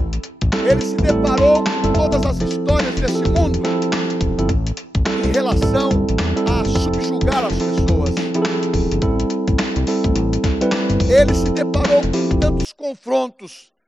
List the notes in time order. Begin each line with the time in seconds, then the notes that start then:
Already playing: A1
0.13 closed hi-hat
0.23 closed hi-hat
0.41 A1, kick, closed hi-hat
0.52 G3 C4 E4 A4, snare, clap, closed hi-hat
0.70 C2, closed hi-hat
0.81 closed hi-hat
0.98 A1, kick, closed hi-hat
1.08 A1 G3 C4 E4 A4, closed hi-hat
1.27 closed hi-hat
1.38 C6, kick, snare, closed hi-hat
1.55 A5, closed hi-hat
1.66 A5, snare, clap, closed hi-hat
1.83 G1 G3 B3 E4 A4, closed hi-hat
1.90 C4
1.94 F1 E5, kick, closed hi-hat
2.12 G1, closed hi-hat
2.23 F1, kick, closed hi-hat
2.40 F3 C4 E4 A4, closed hi-hat
2.51 closed hi-hat
2.69 E1, kick, closed hi-hat
2.80 snare, clap, closed hi-hat
2.97 F1, closed hi-hat
3.08 F3 C4 E4 G4, closed hi-hat
3.15 A4
3.25 F1, kick, closed hi-hat
3.36 E1, kick, closed hi-hat
3.54 closed hi-hat
3.64 F3 C4 E4 A4, snare, closed hi-hat
3.82 closed hi-hat
3.93 snare, clap, closed hi-hat
4.10 closed hi-hat
4.21 E1, kick, closed hi-hat
4.38 G1 F3 C4 E4 A4, closed hi-hat
4.49 A1, kick, closed hi-hat
4.67 closed hi-hat
4.77 closed hi-hat
4.95 A1, kick, closed hi-hat
5.05 G3 C4 E4 A4, snare, clap, closed hi-hat
5.23 C2, closed hi-hat
5.34 closed hi-hat
5.51 A1, kick, closed hi-hat
5.61 A1 G3 C4 E4 A4, kick, closed hi-hat
5.80 closed hi-hat
5.91 G1, kick, closed hi-hat
6.09 A1, closed hi-hat
6.19 E2, snare, clap, closed hi-hat
6.36 G3 C4 E4 A4, closed hi-hat
6.47 F1, kick, closed hi-hat
6.65 G1, closed hi-hat
6.74 F1 F3 C4 E4 A4, kick, closed hi-hat
6.94 closed hi-hat
7.04 closed hi-hat
7.21 E1, kick, closed hi-hat
7.32 snare, clap, closed hi-hat
7.50 F1, closed hi-hat
7.60 F3 C4 E4 A4, open hi-hat
7.78 F1, kick, closed hi-hat
7.88 E1, kick, closed hi-hat
8.06 closed hi-hat
8.17 snare, closed hi-hat
8.34 F3 C4 E4 G#4, closed hi-hat
8.42 A4, snare, clap, closed hi-hat
8.63 closed hi-hat
8.73 E1, kick, open hi-hat
8.91 G1, closed hi-hat
9.02 A1 G3 C4 E4 A4, kick, closed hi-hat
9.20 closed hi-hat
9.30 closed hi-hat
9.48 A1, kick, closed hi-hat
9.59 snare, clap, closed hi-hat
9.76 C2, closed hi-hat
9.87 G3 C4 E4 A4, open hi-hat
10.04 A1, kick, closed hi-hat
10.15 A1, closed hi-hat
10.33 closed hi-hat
10.44 kick, snare, closed hi-hat
10.61 G3 C4 E4 B4, closed hi-hat
10.72 snare, clap, closed hi-hat
10.89 G1, closed hi-hat
11.00 F1, kick, open hi-hat
11.18 G1, closed hi-hat
11.28 F1 F3 C4 E4 A4, kick, closed hi-hat
11.46 closed hi-hat
11.57 closed hi-hat
11.74 E1, kick, closed hi-hat
11.85 snare, clap, closed hi-hat
12.03 F1, closed hi-hat
12.13 F3 C4 E4 G4, open hi-hat
12.31 F1, kick, closed hi-hat
12.42 E1, kick, closed hi-hat
12.60 closed hi-hat